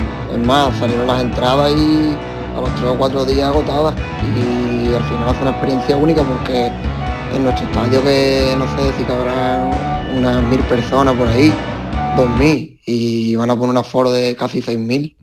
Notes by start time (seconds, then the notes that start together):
0.00 B1 B2 F#3 B3, kick, crash
0.22 B1 B2 F#3
0.44 E2 E3 B3 E4 B4, kick, crash
0.56 F#4
0.66 A2 A3 E4 A4, kick
0.70 E4
0.81 B4
0.88 B1 B2 F#3 B3 F#4, snare, crash
1.02 E4
1.10 B1 B2 F#3 B4
1.25 F#4
1.32 D2 D3 A3 D4, kick, crash
1.37 E4
1.47 B4
1.59 F#4
1.69 E4
1.77 B1 B2 F#3 B3 D4, kick, crash
2.21 crash
2.43 B1 B2 F#3
2.65 D2 D3 A3 D4, kick, snare, crash
2.86 B1 B2 F#3
3.09 B1 B2 F#3, crash
3.31 C#2 C#3 G#3 C#4, kick
3.53 B1 B2 F#3 B3, kick, crash
3.74 B1 B2 F#3
3.97 E2 E3 B3 E4 B4, kick, crash
4.11 F#4
4.19 A2 A3 E4 A4, kick
4.33 B4
4.39 B1 B2 F#3 B3, snare, crash
4.44 F#4
4.56 E4
4.62 B1 B2 F#3
4.67 B4
4.78 F#4
4.85 D2 D3 A3 D4, kick, crash
4.89 E4
4.97 snare
5.01 B4
5.11 F#4
5.23 E4
5.29 B1 B2 F#3 B3 F#4, kick, crash
5.73 crash
5.95 B1 B2 F#3
6.17 D2 D3 A3 D4, kick, snare, crash
6.39 B1 B2 F#3
6.43 E5
6.54 F#5
6.62 B1 B2 F#3, crash
6.66 E5
6.76 B4
6.84 C#2 C#3 G#3 C#4, kick
6.88 E5
7.00 F#5
7.06 B1 B2 F#3 B3, kick, crash
7.11 E5
7.23 B4
7.28 B1 B2 F#3
7.35 E5
7.45 F#5
7.50 E2 E3 B3 E4, kick, crash
7.56 E5
7.67 B4
7.72 A2 A3 E4 A4, kick
7.77 B4
7.94 B1 B2 F#3 B3, snare, crash
8.16 B1 B2 F#3
8.39 D2 D3 A3 D4, kick, crash
8.83 B1 B2 F#3 B3, kick, crash
9.28 F#5, crash
9.49 B1 B2 F#3
9.72 D2 D3 A3 D4, kick, snare, crash
9.93 B1 B2 F#3 D5
10.16 B1 B2 F#3 D5, crash
10.38 C#2 C#3 G#3 C#4 E5, kick
10.60 B1 B2 F#3 B3 D5, kick, crash
10.82 B1 B2 F#3 D5
11.04 E2 E3 B3 E4, kick, crash
11.26 A2 A3 E4 A4, kick
11.48 B1 B2 F#3 B3, snare, crash
11.71 B1 B2 F#3
11.93 D2 D3 A3 D4 F#5, kick, crash
12.18 A5
12.37 B1 B2 F#3 B3 B5, kick, crash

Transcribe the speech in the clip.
Es más, salieron las entradas y a los tres o cuatro días agotadas. Y al final hace una experiencia única porque en nuestro estadio que no sé si cabrán unas mil personas por ahí, dos mil, y van a poner un aforo de casi seis mil.